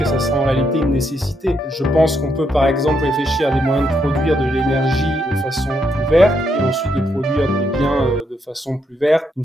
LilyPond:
<<
  \new Staff \with { instrumentName = "Analog synth lead" } { \time 4/4 \key g \dorian \tempo 4 = 117 d''4. r2 r8 | r4. a''4 g''8 e''8 d''8 | g''2. d''4 | f''8 e''4 r8 d''4 c''8 bes'8 | }
  \new Staff \with { instrumentName = "Tine electric piano" } { \time 4/4 \key g \dorian << { r2 r8. f''16 d''16 bes'8 r16 | r1 | r1 | r1 | } \\ { <bes f' a' c''>8 r8 <bes f' a' c''>4 r4. <c' e' g' d''>8~ | <c' e' g' d''>8 r8 <c' e' g' d''>4 r2 | <c' e' g' d''>8 r8 <c' e' g' c'' d''>4 r2 | <bes f' g' d''>4 r4. <bes f' g' d''>8 r4 | } >> }
  \new Staff \with { instrumentName = "Analog synth bass" } { \clef bass \time 4/4 \key g \dorian g,,8. bes,,8 r16 c,8 r16 g,,16 r16 bes,,16 r8 d,8~ | d,8. c,8 r16 c,8 r16 d,16 r16 d,16 r16 c,16 e,16 ees,16 | d,8. c,8 r16 d,8 r16 g,16 r16 c,16 r16 bes,,16 a,,16 aes,,16 | g,,8 r16 g,16 r16 g,,16 g,8 r16 g,,16 g,8 g,,8 aes,,8 | }
>>